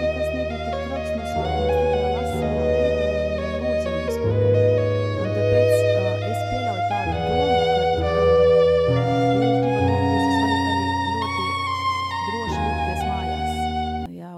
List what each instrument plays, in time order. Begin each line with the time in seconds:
Already playing: harp D#2 F4 F#4 A#4 D#5, violin D#5
0.50 violin F5
0.73 violin C#5
0.96 violin D#5
1.20 violin F5
1.35 harp D#2 F#4 G#4
1.41 harp B4 C#5, violin F#5
1.69 violin G#5
1.93 violin F#5
2.16 violin F5
2.32 harp D#2 F#4 G#4
2.37 harp B4 C#5
2.42 violin D#5
3.38 violin C#5
3.62 violin D#5
3.86 violin C#5
4.08 violin A#4
4.23 harp G#2 F4 G#4
4.29 harp B4 D#5, violin B4
4.54 violin D#5
4.77 violin C#5
5.18 harp G#2 F4 G#4
5.22 harp B4 D#5, violin D#5
6.21 violin F5
6.90 violin G#5
7.04 harp E2 E4 G#4
7.10 harp B4 D5, violin F#5
7.96 harp E2 E4 G#4
8.02 harp B4 D5, violin D5
8.87 harp B2 C#4 A#4
8.92 harp B4 D#5, violin F5
9.42 violin F#5
9.65 violin G#5
9.78 harp F#2 C#4 G#4
9.83 harp A#4 F5
9.88 violin A#5
11.22 violin C#6
11.67 violin C6
12.10 violin A#5
12.47 harp D#2 D#4 F#4
12.52 harp A#4 F5, violin G#5
13.00 violin F#5